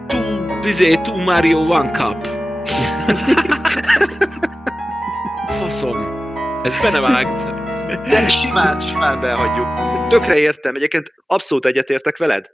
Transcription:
0.00 0.14 B2 medium
0.00 0.13 G#3 soft
0.00 0.13 B3 soft
0.00 0.13 G#4 medium
0.00 0.13 E5 medium
0.10 0.51 C#2 medium
0.10 0.49 E4 medium
0.10 0.49 C#5 medium
0.49 1.31 G#3 soft
0.49 1.31 A#3 soft
0.49 1.32 E4 soft
0.49 0.91 C#5 medium
0.49 0.93 A#5 medium
0.92 1.33 C#5 soft
0.92 1.34 G#5 medium
1.34 1.76 D2 medium
1.34 1.74 A#4 medium
1.34 1.76 G5 medium
1.76 2.70 G#3 soft
1.76 2.70 A#3 soft
1.76 2.21 F4 soft
1.76 2.20 G#4 soft
1.76 2.23 F5 medium
2.21 2.70 F4 soft
2.21 2.73 D5 medium
2.69 5.45 D#2 soft
2.69 5.45 G3 soft
2.69 5.46 A#3 soft
2.69 5.46 D#4 soft
2.69 4.66 A#4 medium
2.69 4.69 G5 medium
4.67 4.80 A#5 medium
4.79 4.92 G#5 medium
4.91 5.04 A#5 medium
5.02 5.15 B5 medium
5.13 5.27 A#5 medium
5.26 5.39 G#5 medium
5.37 5.50 G5 medium
5.48 5.92 C#2 medium
5.48 5.90 G#4 medium
5.48 5.92 E5 medium
5.93 6.77 G#3 soft
5.93 6.77 C#4 soft
5.93 6.78 E4 soft
5.93 6.34 E5 soft
5.93 6.37 C#6 medium
6.36 6.71 D#5 medium
6.36 6.73 B5 medium
6.75 6.82 B5 medium
6.79 7.23 C#2 medium
6.79 7.21 C#5 medium
6.79 7.23 A#5 medium
7.22 8.07 E3 soft
7.22 8.08 A#3 soft
7.22 8.08 E4 soft
7.22 7.65 A#4 medium
7.22 7.65 E5 medium
7.66 8.08 A#4 medium
7.66 8.10 E5 medium
8.10 8.52 D#2 medium
8.10 8.50 A#4 medium
8.10 8.51 F#5 medium
8.51 9.34 F#3 soft
8.51 9.34 A#3 soft
8.51 9.35 D#4 soft
8.51 8.93 F#5 medium
8.51 8.95 D#6 medium
8.95 9.35 E5 medium
8.95 9.38 C#6 medium
9.36 9.79 D#2 medium
9.36 9.77 D#5 medium
9.36 9.79 B5 medium
9.77 10.34 F#3 soft
9.77 10.34 B3 soft
9.77 10.34 D#4 medium
9.77 10.20 B4 medium
9.77 10.20 F#5 medium
10.21 10.34 B4 medium
10.21 10.34 F#5 medium

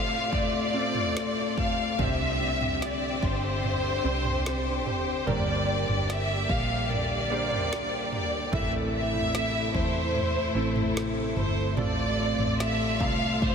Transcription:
0.00 1.99 A2 medium
0.00 2.01 A2 medium
0.00 1.95 C3 medium
0.00 0.31 A3 medium
0.00 1.96 A3 medium
0.00 2.01 A3 medium
0.00 0.24 C4 medium
0.00 1.15 C4 soft
0.00 0.24 F4 medium
0.00 0.72 F4 soft
0.00 1.96 F4 medium
0.00 0.24 A4 medium
0.00 1.56 A4 soft
0.00 0.24 C5 medium
0.00 0.30 F5 medium
0.31 1.99 A3 soft
0.31 1.58 D5 medium
0.31 kick medium
0.31 floor tom soft
0.73 1.93 C4 medium
0.73 2.07 F4 soft
0.73 1.93 F4 medium
0.73 1.93 A4 medium
0.73 1.93 C5 medium
0.95 floor tom medium
1.15 1.99 C4 soft
1.15 snare loud
1.57 2.07 A4 medium
1.57 1.97 F5 medium
1.57 kick medium
1.57 floor tom medium
1.99 3.19 C2 medium
1.99 3.19 C3 soft
1.99 5.24 D3 medium
1.99 3.19 G3 soft
1.99 3.55 C4 medium
1.99 5.26 C4 medium
1.99 5.24 C4 medium
1.99 3.55 D4 soft
1.99 3.56 G4 medium
1.99 8.49 G4 medium
1.99 3.56 C5 medium
1.99 2.82 E5 medium
1.99 kick medium
1.99 floor tom medium
2.41 3.63 D4 soft
2.61 floor tom medium
2.82 4.04 G4 soft
2.82 3.23 D5 medium
2.82 snare medium
3.23 4.00 G1 medium
3.23 4.85 C5 soft
3.23 4.86 C5 medium
3.23 kick medium
3.63 4.45 D4 medium
3.63 floor tom soft
4.03 4.86 C2 medium
4.03 5.21 C4 medium
4.03 5.21 D4 medium
4.03 5.21 G4 medium
4.03 6.08 G4 soft
4.03 5.21 C5 medium
4.25 floor tom medium
4.45 5.68 D4 medium
4.45 snare medium
4.86 5.24 F1 medium
4.86 5.35 C5 medium
4.86 5.25 C5 medium
4.86 floor tom medium
5.26 5.84 G1 medium
5.26 6.45 G2 medium
5.26 6.45 D3 soft
5.26 8.50 D3 medium
5.26 8.53 G3 medium
5.26 6.81 A#3 medium
5.26 8.50 A#3 medium
5.26 6.82 D4 medium
5.26 6.82 G4 medium
5.26 6.82 A#4 medium
5.26 6.09 D5 medium
5.26 floor tom loud
5.68 6.89 D4 medium
5.88 6.45 G1 medium
5.88 floor tom medium
6.08 7.29 G4 soft
6.08 6.50 E5 medium
6.08 snare medium
6.48 8.49 A#1 medium
6.48 8.11 A#4 medium
6.48 6.90 F5 medium
6.48 kick medium
6.90 7.70 D4 medium
6.90 8.11 D5 medium
6.90 floor tom medium
7.30 8.47 A#3 medium
7.30 8.47 D4 medium
7.30 8.61 G4 medium
7.30 8.47 G4 medium
7.30 8.47 C5 medium
7.51 floor tom medium
7.72 8.61 D4 medium
7.72 snare loud
8.12 8.61 A#4 medium
8.12 8.50 D5 medium
8.12 floor tom medium
8.52 9.71 A1 medium
8.52 11.75 A2 medium
8.52 9.70 A2 medium
8.52 13.54 C3 medium
8.52 9.70 E3 medium
8.52 10.06 A3 medium
8.52 11.74 A3 medium
8.52 10.06 C4 medium
8.52 10.07 E4 medium
8.52 11.74 E4 medium
8.52 10.07 A4 medium
8.52 8.71 E5 medium
8.52 kick medium
8.52 floor tom medium
8.93 10.95 C4 medium
8.93 9.71 E5 medium
9.14 floor tom medium
9.34 10.54 E4 medium
9.34 snare medium
9.74 10.51 E2 medium
9.74 11.35 A4 medium
9.74 10.96 C5 medium
9.74 kick medium
10.14 13.40 A3 medium
10.14 floor tom medium
10.55 11.32 A1 medium
10.55 11.71 A3 medium
10.55 11.71 C4 medium
10.55 11.85 E4 medium
10.55 11.71 E4 medium
10.55 11.72 A4 medium
10.76 floor tom medium
10.96 12.17 C4 medium
10.96 snare medium
11.36 11.74 G1 medium
11.36 12.99 A4 medium
11.36 11.75 C5 medium
11.36 floor tom medium
11.77 12.34 A1 medium
11.77 13.54 A2 medium
11.77 12.96 A2 medium
11.77 13.54 A3 medium
11.77 13.33 A3 medium
11.77 13.33 C4 medium
11.77 13.54 F4 medium
11.77 13.34 F4 medium
11.77 13.34 A4 medium
11.77 12.55 D5 medium
11.77 floor tom medium
12.18 13.54 C4 soft
12.38 13.00 A1 medium
12.38 floor tom medium
12.58 13.54 F4 soft
12.58 13.01 E5 medium
12.58 snare medium
12.99 13.54 C2 medium
12.99 13.54 A4 soft
12.99 13.42 F5 medium
12.99 kick medium
13.41 13.54 A3 medium
13.41 13.54 C5 medium
13.41 kick medium
13.41 floor tom medium

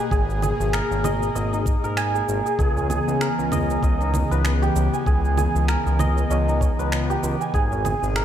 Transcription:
0.00 2.55 B2 medium
0.00 2.55 A#3 medium
0.00 1.53 D#4 medium
0.00 2.55 G#4 medium
0.00 0.80 B4 loud
0.00 1.04 D#5 medium
0.00 1.97 G#5 medium
0.11 0.52 G#1 loud
0.11 0.42 G#4 loud
0.11 kick loud
0.11 cabasa soft
0.30 cabasa soft
0.42 2.14 G#4 loud
0.42 low conga medium
0.42 cabasa medium
0.60 0.81 G#1 loud
0.60 cabasa soft
0.73 1.83 A#4 loud
0.73 finger snap loud
0.73 cabasa soft
0.91 1.29 G#1 medium
0.91 cabasa soft
1.04 1.35 D#5 loud
1.04 low conga medium
1.04 cabasa medium
1.23 cabasa soft
1.35 1.76 G#1 loud
1.35 3.51 D#5 loud
1.35 cabasa medium
1.53 4.00 D#4 medium
1.53 cabasa soft
1.66 kick loud
1.66 cabasa medium
1.84 2.22 G#1 medium
1.84 3.21 A#4 loud
1.84 cabasa soft
1.97 3.97 G#5 loud
1.97 finger snap loud
1.97 cabasa medium
2.15 2.45 G#4 medium
2.15 cabasa soft
2.28 2.41 G#1 loud
2.28 cabasa medium
2.46 2.59 G#4 medium
2.46 cabasa soft
2.59 2.99 C#2 loud
2.59 7.50 C#3 medium
2.59 7.50 E3 medium
2.59 7.50 B3 medium
2.59 2.89 G#4 loud
2.59 kick loud
2.59 cabasa soft
2.77 tabla na medium
2.77 tabla ge medium
2.77 cabasa soft
2.90 4.68 G#4 loud
2.90 low conga medium
2.90 cabasa medium
3.08 3.29 C#2 loud
3.08 cabasa soft
3.21 4.37 A#4 loud
3.21 finger snap medium
3.21 cabasa soft
3.39 3.77 C#2 medium
3.39 cabasa soft
3.52 3.82 D#5 loud
3.52 low conga medium
3.52 tabla ge medium
3.52 cabasa medium
3.69 tabla tin soft
3.69 cabasa soft
3.83 4.23 C#2 loud
3.83 5.99 D#5 loud
3.83 kick loud
3.83 cabasa soft
4.01 6.48 D#4 medium
4.01 tabla na soft
4.01 cabasa soft
4.14 tabla tin soft
4.14 low conga medium
4.14 cabasa medium
4.31 4.69 C#2 medium
4.31 5.74 B4 loud
4.31 cabasa soft
4.45 finger snap loud
4.45 cabasa soft
4.62 4.99 G4 loud
4.62 cabasa soft
4.76 4.88 C#2 loud
4.76 cabasa medium
4.93 6.93 G#5 medium
4.93 cabasa soft
5.06 5.47 C#2 loud
5.06 5.37 G#4 loud
5.06 kick loud
5.06 cabasa soft
5.25 cabasa soft
5.37 7.16 G#4 loud
5.37 low conga medium
5.37 cabasa medium
5.55 5.76 C#2 loud
5.55 cabasa soft
5.68 6.85 A#4 loud
5.68 finger snap medium
5.68 cabasa soft
5.86 6.24 C#2 medium
5.86 cabasa soft
5.99 6.30 D#5 loud
5.99 low conga medium
5.99 cabasa medium
6.16 tabla tin medium
6.16 cabasa soft
6.30 6.71 C#2 medium
6.30 8.25 D#5 loud
6.30 tabla na medium
6.30 cabasa soft
6.48 8.25 D#4 medium
6.48 cabasa soft
6.61 kick loud
6.61 tabla na medium
6.61 cabasa medium
6.79 7.17 C#2 medium
6.79 8.22 B4 loud
6.79 tabla na medium
6.79 cabasa soft
6.92 finger snap loud
6.92 cabasa soft
7.10 7.47 G4 loud
7.10 cabasa soft
7.23 7.36 C#2 loud
7.23 tabla tin soft
7.23 cabasa medium
7.41 8.25 G#5 medium
7.41 cabasa soft
7.53 7.94 G#1 loud
7.53 8.25 B2 medium
7.53 8.25 G#4 medium
7.53 7.84 G#4 loud
7.53 kick loud
7.53 cabasa soft
7.71 tabla na medium
7.71 tabla ge medium
7.71 cabasa soft
7.85 8.25 G#4 loud
7.85 low conga medium
7.85 cabasa medium
8.02 8.23 G#1 loud
8.02 cabasa soft
8.16 8.25 A#4 loud
8.16 finger snap medium
8.16 cabasa soft

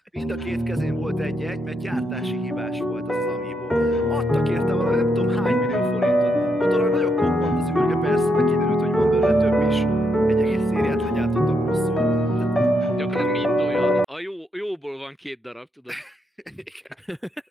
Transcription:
0.15 1.89 D#2 soft
0.46 1.61 A#2 soft
0.76 1.89 D#3 soft
1.07 1.90 F#3 soft
1.92 3.66 B2 soft
2.21 3.37 F#3 soft
2.51 3.67 D4 soft
2.80 3.68 F#4 soft
3.10 3.72 B4 medium
3.70 5.45 D#2 soft
3.70 4.33 A#4 medium
4.01 4.89 A#2 soft
4.29 5.45 D#3 soft
4.29 4.61 G#4 soft
4.58 5.18 F#3 soft
4.58 4.83 A#4 soft
4.80 4.89 B4 soft
4.86 5.49 A#4 soft
4.91 5.47 A#2 soft
5.20 5.48 F#3 soft
5.45 5.77 B4 medium
5.50 7.18 B2 soft
5.73 6.05 D#5 medium
5.78 6.63 F#3 soft
6.02 6.64 D5 medium
6.07 7.18 B3 soft
6.35 6.92 D4 soft
6.60 7.20 F#3 soft
6.60 7.22 A#4 medium
6.93 7.21 D4 soft
7.18 8.94 E2 soft
7.18 7.81 G#4 medium
7.51 8.37 B2 soft
7.76 8.09 F#4 medium
7.80 8.94 E3 soft
8.06 8.67 G#3 soft
8.06 8.33 G#4 medium
8.35 8.96 B2 soft
8.35 8.98 G#4 medium
8.69 8.97 G#3 soft
8.94 9.26 A4 medium
8.98 10.75 D2 soft
9.23 9.56 D5 medium
9.28 10.17 A2 soft
9.52 10.18 B4 medium
9.58 10.76 D3 soft
9.88 10.48 F#3 soft
10.14 10.79 A4 medium
10.19 10.78 A2 soft
10.50 10.79 F#3 soft
10.76 11.40 G#4 medium
10.80 12.55 D#2 soft
11.10 11.97 A#2 soft
11.36 11.65 F#4 soft
11.40 12.56 D#3 soft
11.68 12.28 F#3 soft
11.68 12.00 A#4 soft
11.96 12.57 A#2 soft
11.96 12.59 D#5 medium
12.29 12.58 F#3 soft
12.56 13.18 D5 medium
12.60 14.04 B2 soft
12.89 13.76 F#3 soft
13.15 14.04 D4 soft
13.15 13.47 B4 medium
13.44 14.04 F#4 soft
13.44 13.77 D5 medium
13.74 14.04 F#3 soft
13.74 13.84 B4 medium
13.83 13.92 D5 soft
13.90 14.00 B4 soft
13.99 14.04 D5 soft

